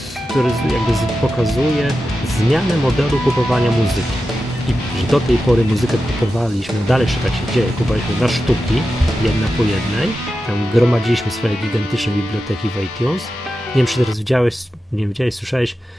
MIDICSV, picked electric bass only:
0, 0, Header, 1, 3, 480
1, 0, Start_track
1, 0, Tempo, 398142
1, 849, Time_signature, 4, 2, 24, 8
1, 17039, End_track
2, 0, Start_track
2, 0, Title_t, "Picked electric bass"
2, 0, Program_c, 0, 34
2, 605, Note_on_c, 0, 28, 84
2, 719, Note_off_c, 0, 28, 0
2, 724, Note_on_c, 0, 28, 81
2, 828, Note_off_c, 0, 28, 0
2, 835, Note_on_c, 0, 28, 98
2, 1066, Note_off_c, 0, 28, 0
2, 1079, Note_on_c, 0, 35, 100
2, 1193, Note_off_c, 0, 35, 0
2, 1201, Note_on_c, 0, 28, 77
2, 1312, Note_off_c, 0, 28, 0
2, 1319, Note_on_c, 0, 28, 97
2, 1437, Note_off_c, 0, 28, 0
2, 1442, Note_on_c, 0, 28, 82
2, 1559, Note_off_c, 0, 28, 0
2, 1700, Note_on_c, 0, 28, 73
2, 1797, Note_off_c, 0, 28, 0
2, 1804, Note_on_c, 0, 28, 84
2, 1920, Note_off_c, 0, 28, 0
2, 1946, Note_on_c, 0, 34, 93
2, 2047, Note_off_c, 0, 34, 0
2, 2055, Note_on_c, 0, 40, 94
2, 2166, Note_off_c, 0, 40, 0
2, 2172, Note_on_c, 0, 28, 89
2, 2285, Note_off_c, 0, 28, 0
2, 2297, Note_on_c, 0, 28, 81
2, 2408, Note_off_c, 0, 28, 0
2, 2418, Note_on_c, 0, 28, 77
2, 2519, Note_off_c, 0, 28, 0
2, 2526, Note_on_c, 0, 33, 104
2, 2639, Note_off_c, 0, 33, 0
2, 2646, Note_on_c, 0, 28, 81
2, 2762, Note_off_c, 0, 28, 0
2, 2768, Note_on_c, 0, 35, 96
2, 2984, Note_off_c, 0, 35, 0
2, 2991, Note_on_c, 0, 28, 100
2, 3227, Note_off_c, 0, 28, 0
2, 3239, Note_on_c, 0, 31, 95
2, 3471, Note_off_c, 0, 31, 0
2, 3498, Note_on_c, 0, 38, 98
2, 3722, Note_off_c, 0, 38, 0
2, 3732, Note_on_c, 0, 40, 92
2, 3958, Note_off_c, 0, 40, 0
2, 3969, Note_on_c, 0, 35, 92
2, 4197, Note_off_c, 0, 35, 0
2, 4208, Note_on_c, 0, 31, 87
2, 4437, Note_off_c, 0, 31, 0
2, 4465, Note_on_c, 0, 38, 104
2, 4568, Note_off_c, 0, 38, 0
2, 4575, Note_on_c, 0, 40, 102
2, 4689, Note_off_c, 0, 40, 0
2, 4699, Note_on_c, 0, 28, 93
2, 4923, Note_off_c, 0, 28, 0
2, 4938, Note_on_c, 0, 35, 96
2, 5051, Note_off_c, 0, 35, 0
2, 5064, Note_on_c, 0, 28, 81
2, 5168, Note_off_c, 0, 28, 0
2, 5175, Note_on_c, 0, 28, 98
2, 5289, Note_off_c, 0, 28, 0
2, 5305, Note_on_c, 0, 28, 93
2, 5415, Note_off_c, 0, 28, 0
2, 5537, Note_on_c, 0, 28, 76
2, 5650, Note_off_c, 0, 28, 0
2, 5657, Note_on_c, 0, 28, 86
2, 5770, Note_off_c, 0, 28, 0
2, 5777, Note_on_c, 0, 34, 101
2, 5891, Note_off_c, 0, 34, 0
2, 5908, Note_on_c, 0, 40, 99
2, 6009, Note_off_c, 0, 40, 0
2, 6016, Note_on_c, 0, 28, 89
2, 6130, Note_off_c, 0, 28, 0
2, 6136, Note_on_c, 0, 28, 78
2, 6251, Note_off_c, 0, 28, 0
2, 6257, Note_on_c, 0, 28, 79
2, 6364, Note_off_c, 0, 28, 0
2, 6371, Note_on_c, 0, 33, 108
2, 6488, Note_off_c, 0, 33, 0
2, 6498, Note_on_c, 0, 28, 82
2, 6611, Note_off_c, 0, 28, 0
2, 6622, Note_on_c, 0, 28, 85
2, 6733, Note_off_c, 0, 28, 0
2, 6966, Note_on_c, 0, 28, 80
2, 7076, Note_off_c, 0, 28, 0
2, 7083, Note_on_c, 0, 28, 82
2, 7203, Note_off_c, 0, 28, 0
2, 7218, Note_on_c, 0, 28, 87
2, 7332, Note_off_c, 0, 28, 0
2, 7342, Note_on_c, 0, 38, 87
2, 7454, Note_off_c, 0, 38, 0
2, 8292, Note_on_c, 0, 28, 90
2, 8408, Note_off_c, 0, 28, 0
2, 8424, Note_on_c, 0, 28, 83
2, 8525, Note_off_c, 0, 28, 0
2, 8533, Note_on_c, 0, 28, 102
2, 8760, Note_off_c, 0, 28, 0
2, 8777, Note_on_c, 0, 35, 105
2, 8891, Note_off_c, 0, 35, 0
2, 8910, Note_on_c, 0, 28, 78
2, 9017, Note_off_c, 0, 28, 0
2, 9039, Note_on_c, 0, 28, 93
2, 9142, Note_off_c, 0, 28, 0
2, 9153, Note_on_c, 0, 28, 87
2, 9259, Note_off_c, 0, 28, 0
2, 9380, Note_on_c, 0, 28, 71
2, 9492, Note_off_c, 0, 28, 0
2, 9507, Note_on_c, 0, 28, 80
2, 9616, Note_off_c, 0, 28, 0
2, 9638, Note_on_c, 0, 34, 100
2, 9741, Note_off_c, 0, 34, 0
2, 9748, Note_on_c, 0, 40, 100
2, 9856, Note_off_c, 0, 40, 0
2, 9873, Note_on_c, 0, 28, 88
2, 9979, Note_off_c, 0, 28, 0
2, 9994, Note_on_c, 0, 28, 83
2, 10087, Note_off_c, 0, 28, 0
2, 10095, Note_on_c, 0, 28, 87
2, 10209, Note_off_c, 0, 28, 0
2, 10228, Note_on_c, 0, 33, 104
2, 10324, Note_off_c, 0, 33, 0
2, 10331, Note_on_c, 0, 28, 84
2, 10447, Note_off_c, 0, 28, 0
2, 10469, Note_on_c, 0, 35, 101
2, 10687, Note_off_c, 0, 35, 0
2, 10703, Note_on_c, 0, 28, 101
2, 10924, Note_off_c, 0, 28, 0
2, 10932, Note_on_c, 0, 31, 95
2, 11158, Note_off_c, 0, 31, 0
2, 11188, Note_on_c, 0, 38, 90
2, 11407, Note_off_c, 0, 38, 0
2, 11423, Note_on_c, 0, 40, 98
2, 11644, Note_off_c, 0, 40, 0
2, 11655, Note_on_c, 0, 35, 100
2, 11879, Note_off_c, 0, 35, 0
2, 17039, End_track
3, 0, Start_track
3, 0, Title_t, "Muted picked electric bass strokes"
3, 1567, Note_on_c, 9, 29, 40
3, 1688, Note_off_c, 9, 29, 0
3, 5431, Note_on_c, 9, 29, 38
3, 5552, Note_off_c, 9, 29, 0
3, 6750, Note_on_c, 9, 29, 38
3, 6862, Note_off_c, 9, 29, 0
3, 6862, Note_on_c, 9, 29, 44
3, 6983, Note_off_c, 9, 29, 0
3, 9271, Note_on_c, 9, 29, 39
3, 9391, Note_off_c, 9, 29, 0
3, 17039, End_track
0, 0, End_of_file